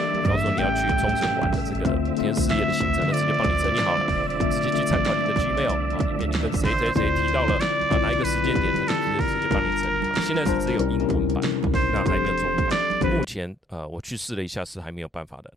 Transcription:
Already playing: tonewheel organ D3 G3 A#3 E5, tine electric piano E3 A#3 D4 G4 D#5 E5, muted trumpet D5
0.14 closed hi-hat, high conga
0.25 analog synth bass G2, muted trumpet E5, kick, closed hi-hat, muted conga, high conga, low conga
0.46 snare, closed hi-hat
0.57 analog synth bass A1, tine electric piano A2 A3 C4 G4 E5, tonewheel organ C#3 A3, muted trumpet G5, closed hi-hat, muted conga
0.64 tine electric piano C#4
0.79 closed hi-hat
0.88 analog synth bass C#2, kick, closed hi-hat, high conga
1.08 closed hi-hat, high conga
1.21 analog synth bass A1, snare, closed hi-hat, muted conga
1.41 analog synth bass A1, kick, high conga
1.53 kick, open hi-hat, muted conga, low conga
1.74 analog synth bass A1, closed hi-hat
1.85 analog synth bass D2, tonewheel organ D3 F3 C4, tine electric piano D3 A3 C4 F4 E5, kick, closed hi-hat, muted conga, low conga
2.05 closed hi-hat
2.17 tine electric piano D3 A3 C4 F4 E5, closed hi-hat
2.37 analog synth bass C2, kick, closed hi-hat, high conga
2.49 muted trumpet E5, snare, closed hi-hat
2.69 closed hi-hat, high conga
2.80 analog synth bass D2, kick, closed hi-hat, muted conga, high conga, low conga
3.02 analog synth bass D3, snare, closed hi-hat
3.13 muted trumpet D5, closed hi-hat, muted conga
3.34 closed hi-hat
3.44 analog synth bass D2, kick, closed hi-hat, muted conga, high conga
3.64 closed hi-hat, high conga
3.77 snare, closed hi-hat
3.97 high conga
4.08 analog synth bass E1, kick, open hi-hat, low conga
4.29 muted trumpet D5, closed hi-hat
4.40 tine electric piano D3 A3 C4 F4 E5, tonewheel organ D4, kick, closed hi-hat, low conga
4.61 closed hi-hat
4.72 analog synth bass A1, tine electric piano D3 A3 C4 F4 E5, closed hi-hat
4.93 analog synth bass A1, kick, snare, closed hi-hat, high conga
5.05 snare, closed hi-hat, muted conga
5.24 closed hi-hat, high conga
5.36 analog synth bass A#1, kick, closed hi-hat, muted conga, high conga, low conga
5.57 snare, closed hi-hat
5.68 analog synth bass C2, closed hi-hat, muted conga
5.90 closed hi-hat
5.99 analog synth bass D2, kick, closed hi-hat, muted conga, high conga
6.19 analog synth bass D2, closed hi-hat, high conga
6.32 snare, closed hi-hat, muted conga
6.52 analog synth bass A1, kick, closed hi-hat, high conga
6.64 analog synth bass A1, muted trumpet C5, kick, open hi-hat, muted conga, low conga
6.86 closed hi-hat
6.96 analog synth bass D2, tine electric piano D3 C4 E4 F4 D5, muted trumpet C5, kick, closed hi-hat, muted conga, low conga
7.17 closed hi-hat
7.28 closed hi-hat, muted conga
7.48 kick, closed hi-hat, high conga
7.60 muted trumpet D5, snare, closed hi-hat, muted conga
7.80 analog synth bass C2, closed hi-hat, high conga
7.91 analog synth bass C2, tine electric piano D3 C4 E4 F4 D5, kick, closed hi-hat, high conga, low conga
8.13 snare, closed hi-hat
8.24 analog synth bass B1, muted trumpet B4, closed hi-hat
8.44 tine electric piano D3 C4 E4 F4 G4, closed hi-hat
8.54 analog synth bass A1, kick, closed hi-hat, muted conga, high conga
8.74 closed hi-hat, high conga
8.87 muted trumpet A4, snare, closed hi-hat, muted conga
9.07 high conga
9.19 muted trumpet A#4, kick, open hi-hat, low conga
9.42 closed hi-hat
9.51 analog synth bass G1, tine electric piano G3 D4 F4 A#4 A5, kick, closed hi-hat, muted conga, low conga
9.72 closed hi-hat
9.83 closed hi-hat
10.02 closed hi-hat, high conga
10.14 snare, closed hi-hat, muted conga
10.34 closed hi-hat, high conga
10.45 analog synth bass G1, tine electric piano G3 D4 F4 C5 A5, kick, closed hi-hat, muted conga, high conga, low conga
10.67 snare, closed hi-hat
10.78 analog synth bass C2, tine electric piano C3 G3 C#4 E4 A#4, closed hi-hat, muted conga
10.99 tine electric piano C3 G3 C#4 D#4 A#4, closed hi-hat
11.07 analog synth bass C#2, tine electric piano E4, kick, closed hi-hat, high conga
11.29 closed hi-hat, high conga
11.42 snare, closed hi-hat, muted conga
11.63 analog synth bass C#2, kick, high conga
11.74 analog synth bass C2, muted trumpet C5, kick, open hi-hat, muted conga, low conga
11.96 closed hi-hat
12.06 analog synth bass F1, tine electric piano F3 C4 D4 G4 A4, muted trumpet C5, kick, closed hi-hat, muted conga, low conga
12.26 closed hi-hat
12.38 closed hi-hat
12.58 kick, closed hi-hat, high conga
12.70 muted trumpet D5, snare, closed hi-hat, muted conga
12.90 analog synth bass A1, closed hi-hat, high conga
13.01 analog synth bass A1, tine electric piano F3 C4 D4 G4 C5, muted trumpet B4, kick, closed hi-hat, muted conga, high conga, low conga

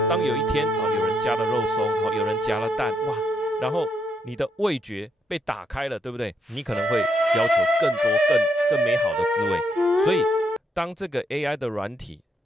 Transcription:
Already playing: koto A2 E3 A#3 E4 F4 A#4, shakuhachi A4, erhu A4
6.71 shakuhachi D5, erhu E5
6.94 shakuhachi D#5
7.08 shakuhachi E5
7.62 erhu E5
7.95 erhu D5, shakuhachi D5
8.55 erhu D5, shakuhachi D5
9.14 erhu A#4, shakuhachi A#4
9.73 shakuhachi F4, erhu A4
10.12 shakuhachi A4

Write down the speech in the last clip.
当有一天哦，有人加了肉松，哦，有人加了蛋，哇，然后你的味觉被打开了，对不对？你可能会要求更多、更更美好的滋味，所以。当这个 AI 的软体，